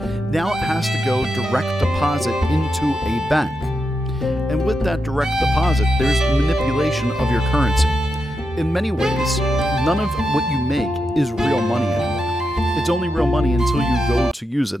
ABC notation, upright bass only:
X:1
M:4/4
L:1/8
Q:"Swing" 1/4=100
K:Am
V:1 name="Upright bass" clef=bass
A,,, z A,,2 G,,2 F,,2 | E,,2 D,,2 C,,2 B,,,2 | A,,,2 C,,2 B,,,2 A,,,2 | C,,2 D,,2 E,,2 C,,2 |
D,,2 E,,2 F,, z G,,2 | F,,2 E,,2 C,,2 B,,,2 |]